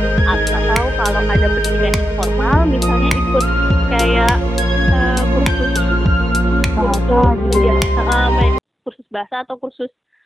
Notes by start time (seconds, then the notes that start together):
Already playing: G#1 G#3 D#4 G#4 A#4 C5 D#5 G6
0.03 C5
0.17 G#3 G#6, kick
0.33 D#4
0.47 G#3, closed hi-hat
0.62 G#4
0.76 G#3 G6, finger snap, kick
0.92 C5
1.06 G#3, closed hi-hat
1.20 G#4
1.35 G#3, kick
1.49 G#4
1.64 G#3, closed hi-hat
1.79 G#3
1.94 D#5, finger snap, kick
2.08 G#3
2.23 G#4, closed hi-hat
2.38 C4
2.53 A#1 F3 A#3, kick
2.65 A#3 F4
2.82 F3 D#6, closed hi-hat
2.96 C#4
3.11 F3, finger snap, kick
3.27 F4
3.38 F3 C#5 F6, closed hi-hat
3.56 C#4
3.70 F3, kick
3.85 C#4
3.99 F3, closed hi-hat
4.15 F4
4.29 F3, finger snap, kick
4.44 A#3
4.58 F3 G#6, closed hi-hat
4.73 C#4
4.88 F3, kick
5.02 F4
5.17 F3, closed hi-hat
5.32 C#4
5.46 F3 G6, finger snap, kick
5.61 C#4
5.76 F3 F6, closed hi-hat
5.91 F4
6.05 F3, kick
6.19 A#3
6.34 F3, closed hi-hat
6.49 C#4
6.64 F3, finger snap, kick
6.78 F4
6.94 F3, closed hi-hat
7.08 C#4
7.23 C2 C3 G3, kick
7.38 G4
7.50 G3 C4, closed hi-hat
7.54 C6
7.67 C5
7.73 D#5
7.82 G3 G4, finger snap, kick
7.97 D#4
8.11 G3 A#5, closed hi-hat
8.27 G4
8.41 G3 C6, kick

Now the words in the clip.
Atau kalau ada pendidikan informal misalnya ikut kayak uh, kursus bahasa kursus gitu ya, uh, kursus bahasa atau kursus